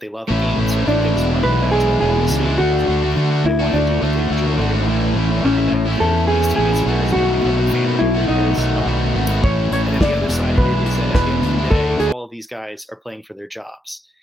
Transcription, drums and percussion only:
0, 0, Header, 1, 2, 480
1, 0, Start_track
1, 0, Key_signature, 3, "major"
1, 0, Tempo, 570342
1, 260, Time_signature, 4, 2, 24, 8
1, 10203, End_track
2, 0, Start_track
2, 0, Title_t, "Drums"
2, 7942, Note_on_c, 9, 36, 101
2, 8027, Note_off_c, 9, 36, 0
2, 8183, Note_on_c, 9, 42, 70
2, 8267, Note_off_c, 9, 42, 0
2, 8422, Note_on_c, 9, 36, 97
2, 8423, Note_on_c, 9, 38, 95
2, 8506, Note_off_c, 9, 36, 0
2, 8507, Note_off_c, 9, 38, 0
2, 8665, Note_on_c, 9, 42, 73
2, 8749, Note_off_c, 9, 42, 0
2, 8903, Note_on_c, 9, 36, 97
2, 8987, Note_off_c, 9, 36, 0
2, 9141, Note_on_c, 9, 42, 76
2, 9225, Note_off_c, 9, 42, 0
2, 9379, Note_on_c, 9, 38, 96
2, 9381, Note_on_c, 9, 36, 95
2, 9463, Note_off_c, 9, 38, 0
2, 9465, Note_off_c, 9, 36, 0
2, 9620, Note_on_c, 9, 42, 81
2, 9704, Note_off_c, 9, 42, 0
2, 9860, Note_on_c, 9, 36, 98
2, 9944, Note_off_c, 9, 36, 0
2, 10098, Note_on_c, 9, 42, 78
2, 10182, Note_off_c, 9, 42, 0
2, 10203, End_track
0, 0, End_of_file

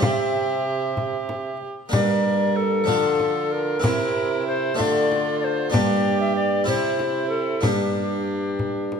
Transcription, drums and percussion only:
0, 0, Header, 1, 2, 480
1, 0, Start_track
1, 0, Tempo, 636943
1, 2, Time_signature, 6, 3, 24, 8
1, 6776, End_track
2, 0, Start_track
2, 0, Title_t, "Frame drum"
2, 18, Note_on_c, 9, 64, 76
2, 93, Note_off_c, 9, 64, 0
2, 732, Note_on_c, 9, 64, 45
2, 807, Note_off_c, 9, 64, 0
2, 973, Note_on_c, 9, 64, 44
2, 1048, Note_off_c, 9, 64, 0
2, 1454, Note_on_c, 9, 64, 77
2, 1529, Note_off_c, 9, 64, 0
2, 2169, Note_on_c, 9, 64, 47
2, 2245, Note_off_c, 9, 64, 0
2, 2410, Note_on_c, 9, 64, 48
2, 2485, Note_off_c, 9, 64, 0
2, 2891, Note_on_c, 9, 64, 74
2, 2966, Note_off_c, 9, 64, 0
2, 3618, Note_on_c, 9, 64, 46
2, 3693, Note_off_c, 9, 64, 0
2, 3856, Note_on_c, 9, 64, 46
2, 3931, Note_off_c, 9, 64, 0
2, 4324, Note_on_c, 9, 64, 76
2, 4399, Note_off_c, 9, 64, 0
2, 5032, Note_on_c, 9, 64, 45
2, 5108, Note_off_c, 9, 64, 0
2, 5270, Note_on_c, 9, 64, 47
2, 5346, Note_off_c, 9, 64, 0
2, 5751, Note_on_c, 9, 64, 71
2, 5826, Note_off_c, 9, 64, 0
2, 6475, Note_on_c, 9, 64, 48
2, 6551, Note_off_c, 9, 64, 0
2, 6722, Note_on_c, 9, 64, 40
2, 6776, Note_off_c, 9, 64, 0
2, 6776, End_track
0, 0, End_of_file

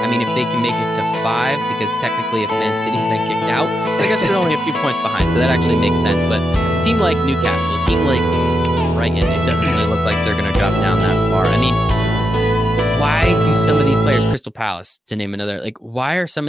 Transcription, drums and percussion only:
0, 0, Header, 1, 2, 480
1, 0, Start_track
1, 0, Tempo, 892857
1, 1348, Time_signature, 6, 3, 24, 8
1, 7708, End_track
2, 0, Start_track
2, 0, Title_t, "Drums"
2, 2795, Note_on_c, 9, 42, 59
2, 2796, Note_on_c, 9, 36, 83
2, 2849, Note_off_c, 9, 42, 0
2, 2850, Note_off_c, 9, 36, 0
2, 3036, Note_on_c, 9, 42, 42
2, 3089, Note_off_c, 9, 42, 0
2, 3277, Note_on_c, 9, 42, 46
2, 3331, Note_off_c, 9, 42, 0
2, 3517, Note_on_c, 9, 36, 62
2, 3517, Note_on_c, 9, 42, 58
2, 3570, Note_off_c, 9, 42, 0
2, 3571, Note_off_c, 9, 36, 0
2, 3756, Note_on_c, 9, 42, 43
2, 3809, Note_off_c, 9, 42, 0
2, 3997, Note_on_c, 9, 42, 48
2, 4051, Note_off_c, 9, 42, 0
2, 4233, Note_on_c, 9, 42, 65
2, 4236, Note_on_c, 9, 36, 72
2, 4287, Note_off_c, 9, 42, 0
2, 4289, Note_off_c, 9, 36, 0
2, 4476, Note_on_c, 9, 42, 42
2, 4530, Note_off_c, 9, 42, 0
2, 4714, Note_on_c, 9, 42, 44
2, 4767, Note_off_c, 9, 42, 0
2, 4953, Note_on_c, 9, 42, 61
2, 4955, Note_on_c, 9, 36, 57
2, 5007, Note_off_c, 9, 42, 0
2, 5008, Note_off_c, 9, 36, 0
2, 5190, Note_on_c, 9, 42, 44
2, 5244, Note_off_c, 9, 42, 0
2, 5429, Note_on_c, 9, 42, 52
2, 5483, Note_off_c, 9, 42, 0
2, 5668, Note_on_c, 9, 42, 65
2, 5672, Note_on_c, 9, 36, 81
2, 5722, Note_off_c, 9, 42, 0
2, 5726, Note_off_c, 9, 36, 0
2, 5912, Note_on_c, 9, 42, 45
2, 5965, Note_off_c, 9, 42, 0
2, 6151, Note_on_c, 9, 42, 42
2, 6204, Note_off_c, 9, 42, 0
2, 6393, Note_on_c, 9, 36, 64
2, 6393, Note_on_c, 9, 42, 61
2, 6447, Note_off_c, 9, 36, 0
2, 6447, Note_off_c, 9, 42, 0
2, 6633, Note_on_c, 9, 42, 43
2, 6686, Note_off_c, 9, 42, 0
2, 6871, Note_on_c, 9, 42, 48
2, 6925, Note_off_c, 9, 42, 0
2, 7111, Note_on_c, 9, 36, 78
2, 7112, Note_on_c, 9, 42, 58
2, 7165, Note_off_c, 9, 36, 0
2, 7166, Note_off_c, 9, 42, 0
2, 7354, Note_on_c, 9, 42, 46
2, 7408, Note_off_c, 9, 42, 0
2, 7592, Note_on_c, 9, 42, 46
2, 7645, Note_off_c, 9, 42, 0
2, 7708, End_track
0, 0, End_of_file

